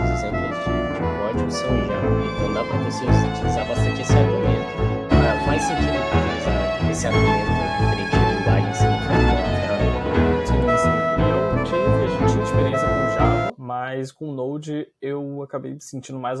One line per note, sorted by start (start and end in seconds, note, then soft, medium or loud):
0.00 0.11 B1 medium
0.00 0.12 B2 medium
0.00 0.11 D3 soft
0.00 0.11 F3 soft
0.00 0.12 B3 soft
0.00 0.11 F4 medium
0.00 0.30 F5 medium
0.31 0.46 F1 soft
0.31 0.46 F2 soft
0.31 0.46 D3 soft
0.31 0.46 F3 soft
0.31 0.46 B3 soft
0.31 0.46 F4 soft
0.31 0.50 E5 medium
0.51 0.98 D5 medium
0.65 0.80 B1 soft
0.65 0.80 B2 soft
0.65 0.80 D3 soft
0.65 0.80 F3 soft
0.65 0.80 B3 soft
0.65 0.80 F4 soft
0.83 0.91 C#2 soft
0.83 0.99 D2 soft
0.90 0.95 D2 soft
0.90 0.99 D#2 medium
0.99 1.14 E2 medium
0.99 1.15 E2 medium
0.99 1.14 E3 medium
0.99 1.14 A3 soft
0.99 1.14 B3 soft
0.99 1.14 A4 medium
0.99 1.33 B4 medium
1.33 1.48 E2 soft
1.33 1.49 E2 soft
1.33 1.49 E3 soft
1.33 1.49 G#3 soft
1.33 1.48 B3 soft
1.33 1.49 G#4 soft
1.33 1.44 C5 medium
1.53 1.85 D5 medium
1.68 1.83 B1 soft
1.68 1.83 B2 soft
1.68 1.83 E3 soft
1.68 1.83 G#3 soft
1.68 1.83 B3 soft
1.68 1.83 G#4 soft
1.86 1.94 F#1 soft
1.86 2.02 G1 soft
1.86 2.89 C5 medium
1.95 1.99 G1 soft
1.95 2.03 G#1 medium
2.02 2.18 A1 medium
2.02 2.17 A2 medium
2.02 2.17 E3 medium
2.02 2.17 A3 soft
2.02 2.18 C4 soft
2.02 2.18 A4 medium
2.21 2.53 D6 medium
2.38 2.53 E1 soft
2.38 2.53 E2 soft
2.38 2.53 E3 soft
2.38 2.53 A3 soft
2.38 2.53 C4 soft
2.38 2.53 A4 soft
2.55 2.73 C6 medium
2.72 2.88 A1 soft
2.72 2.88 A2 soft
2.72 2.88 E3 soft
2.72 2.88 A3 soft
2.72 2.88 C4 soft
2.72 2.88 A4 soft
2.72 3.07 A5 medium
3.06 3.22 A1 medium
3.06 3.23 A1 medium
3.06 3.22 A2 medium
3.06 3.22 E3 medium
3.06 3.22 A3 medium
3.06 3.22 C#4 medium
3.06 3.23 C#4 medium
3.06 3.23 E4 medium
3.06 3.23 A4 medium
3.06 3.25 A5 medium
3.25 3.60 F#5 medium
3.41 3.57 E1 soft
3.41 3.57 E1 medium
3.41 3.57 E2 soft
3.41 3.57 C#4 soft
3.41 3.57 E4 soft
3.41 3.57 A4 soft
3.59 4.10 E5 medium
3.76 3.91 A1 medium
3.76 3.91 A1 soft
3.76 3.91 A2 soft
3.76 3.91 C#4 soft
3.76 3.91 E4 soft
3.76 3.91 A4 soft
4.09 4.24 A1 medium
4.09 4.25 A1 medium
4.09 4.24 A2 medium
4.09 4.24 F#3 medium
4.09 4.24 A3 medium
4.09 4.24 C#4 medium
4.09 4.25 C#4 medium
4.09 4.25 F#4 medium
4.09 4.24 A4 medium
4.09 4.25 A4 medium
4.09 4.27 C#5 medium
4.27 4.43 B4 medium
4.44 4.58 A1 medium
4.44 4.59 A1 medium
4.44 4.58 A2 soft
4.44 4.59 C#4 soft
4.44 4.59 F#4 soft
4.44 4.59 A4 medium
4.44 4.95 C#5 medium
4.78 4.92 A1 medium
4.78 4.92 A2 soft
4.78 4.92 C#4 soft
4.78 4.92 F#4 soft
4.78 4.92 A4 medium
5.10 5.25 D2 medium
5.10 5.25 D3 medium
5.10 5.25 E3 medium
5.10 5.25 A3 medium
5.10 5.25 D4 medium
5.10 5.25 E4 medium
5.10 5.25 F#4 medium
5.10 5.26 F#4 medium
5.10 5.26 E5 medium
5.28 5.62 A5 medium
5.45 5.59 A1 medium
5.45 5.59 A2 medium
5.45 5.59 D4 medium
5.45 5.59 E4 soft
5.45 5.59 F#4 medium
5.61 5.70 G#5 medium
5.69 5.78 F#5 medium
5.78 5.92 D2 medium
5.78 5.92 D3 medium
5.78 5.92 D4 soft
5.78 5.92 E4 soft
5.78 5.93 F#4 medium
5.78 5.95 E5 medium
5.95 6.28 C#5 medium
6.11 6.26 E2 medium
6.11 6.26 E3 medium
6.11 6.26 G#3 medium
6.11 6.26 B3 medium
6.11 6.26 E4 medium
6.11 6.26 G#4 medium
6.28 6.45 D5 medium
6.45 6.60 B1 medium
6.45 6.60 B2 medium
6.45 6.60 B3 soft
6.45 6.60 E4 soft
6.45 6.60 G#4 soft
6.45 6.96 E5 medium
6.79 6.94 E2 soft
6.79 6.94 E2 medium
6.79 6.94 E3 soft
6.79 6.94 B3 soft
6.79 6.94 E4 soft
6.79 6.94 G#4 soft
6.98 7.05 F#1 soft
6.98 7.13 G1 soft
7.05 7.09 G1 soft
7.10 7.14 G#1 medium
7.10 7.28 A1 medium
7.10 7.27 E3 medium
7.10 7.27 A3 medium
7.10 7.27 C#4 medium
7.10 7.28 C#4 medium
7.10 7.28 E4 medium
7.10 7.28 C#6 loud
7.14 7.28 A1 medium
7.14 7.28 A2 medium
7.14 7.28 A4 medium
7.27 7.62 A5 medium
7.46 7.61 E1 soft
7.46 7.61 E1 medium
7.46 7.61 E2 medium
7.46 7.61 C#4 soft
7.46 7.61 E4 soft
7.46 7.61 A4 soft
7.63 8.13 G#5 medium
7.79 7.94 A1 soft
7.79 7.95 A1 medium
7.79 7.94 A2 medium
7.79 7.94 C#4 soft
7.79 7.94 E4 soft
7.79 7.94 A4 medium
8.12 8.27 A1 medium
8.12 8.28 A1 medium
8.12 8.27 A2 medium
8.12 8.27 F#3 medium
8.12 8.27 A3 medium
8.12 8.27 C#4 medium
8.12 8.27 F#4 medium
8.12 8.27 A4 medium
8.12 8.28 A4 medium
8.12 8.29 A5 medium
8.28 8.56 G#5 medium
8.46 8.60 A1 medium
8.46 8.61 A1 medium
8.46 8.61 A2 medium
8.46 8.61 C#4 soft
8.46 8.61 F#4 soft
8.46 8.61 A4 medium
8.57 8.64 G#5 medium
8.63 9.13 F#5 medium
8.79 8.94 A1 medium
8.79 8.94 A2 medium
8.79 8.94 C#4 medium
8.79 8.94 F#4 soft
8.79 8.94 A4 medium
8.96 9.12 A1 medium
9.01 9.05 G#1 medium
9.05 9.09 A1 medium
9.09 9.13 A#1 medium
9.09 9.27 B1 medium
9.09 9.27 B1 loud
9.09 9.27 B2 medium
9.09 9.27 F#3 medium
9.09 9.27 B3 medium
9.09 9.27 D#4 medium
9.09 9.27 A4 medium
9.09 9.28 A5 loud
9.13 9.27 D#4 medium
9.30 9.38 F#5 medium
9.38 9.46 E5 medium
9.45 9.60 F#1 medium
9.45 9.61 F#1 medium
9.45 9.61 F#2 medium
9.45 9.60 B3 medium
9.45 9.60 D#4 soft
9.45 9.61 A4 medium
9.45 9.79 D#5 medium
9.79 9.94 B1 medium
9.79 9.94 B2 medium
9.79 9.94 B3 medium
9.79 9.94 D#4 soft
9.79 9.94 A4 medium
9.79 9.97 C#5 medium
9.95 10.13 D2 medium
9.95 10.99 B4 medium
10.01 10.05 C#2 medium
10.06 10.10 D2 medium
10.11 10.14 D#2 medium
10.11 10.28 E2 medium
10.11 10.29 G#3 medium
10.11 10.28 B3 medium
10.11 10.28 E4 medium
10.11 10.28 G#4 medium
10.15 10.29 E2 medium
10.15 10.29 E3 medium
10.15 10.29 B3 medium
10.15 10.29 G#4 medium
10.47 10.62 B1 medium
10.47 10.63 B2 medium
10.47 10.62 B3 soft
10.47 10.63 E4 soft
10.47 10.63 G#4 soft
10.67 11.14 E5 medium
10.82 10.97 E2 medium
10.82 10.97 E2 soft
10.82 10.97 E3 medium
10.82 10.97 B3 soft
10.82 10.97 E4 soft
10.82 10.97 G#4 medium
11.17 11.31 A1 medium
11.17 11.32 A1 medium
11.17 11.32 A2 medium
11.17 11.32 E3 medium
11.17 11.32 A3 medium
11.17 11.31 C4 medium
11.17 11.32 C4 soft
11.17 11.31 E4 medium
11.17 11.31 A4 medium
11.17 11.32 A4 medium
11.21 11.54 C5 medium
11.51 11.66 E1 medium
11.51 11.66 E1 soft
11.51 11.66 E2 soft
11.51 11.66 E3 soft
11.51 11.66 A3 soft
11.51 11.65 C4 soft
11.51 11.66 C4 soft
11.51 11.65 E4 soft
11.51 11.66 A4 soft
11.56 11.63 D5 medium
11.72 12.04 C5 medium
11.85 12.00 A1 soft
11.85 12.00 A2 soft
11.85 12.00 E3 soft
11.85 12.00 A3 soft
11.85 11.99 C4 soft
11.85 12.00 C4 soft
11.85 11.99 E4 soft
11.85 11.99 A4 soft
11.85 12.00 A4 soft
12.03 12.10 F#1 soft
12.03 12.19 G1 soft
12.03 12.19 B4 medium
12.11 12.15 G1 soft
12.15 12.19 G#1 medium
12.15 12.33 A1 medium
12.15 12.33 C4 medium
12.15 12.33 F4 medium
12.15 12.33 A4 medium
12.20 12.33 A1 medium
12.20 12.33 A2 medium
12.20 12.33 F3 medium
12.20 12.33 A3 medium
12.20 12.33 C4 medium
12.20 12.33 A4 medium
12.20 12.29 A4 medium
12.40 12.69 C5 medium
12.52 12.66 A1 medium
12.52 12.67 A1 soft
12.52 12.67 A2 soft
12.52 12.67 F3 soft
12.52 12.67 A3 soft
12.52 12.66 C4 soft
12.52 12.67 C4 soft
12.52 12.66 F4 soft
12.52 12.66 A4 soft
12.52 12.67 A4 soft
12.73 13.23 E5 medium
12.86 13.00 A1 medium
12.86 13.00 A2 soft
12.86 13.00 F3 soft
12.86 13.00 A3 soft
12.86 13.00 C4 soft
12.86 13.00 F4 soft
12.86 13.00 A4 medium
12.86 13.00 A4 soft
13.18 13.33 A#1 medium
13.18 13.33 A#2 medium
13.18 13.33 D3 medium
13.18 13.33 F3 medium
13.18 13.33 A#3 medium
13.18 13.33 D4 medium
13.18 13.33 F4 medium
13.18 13.33 A#4 medium
13.23 13.50 F5 medium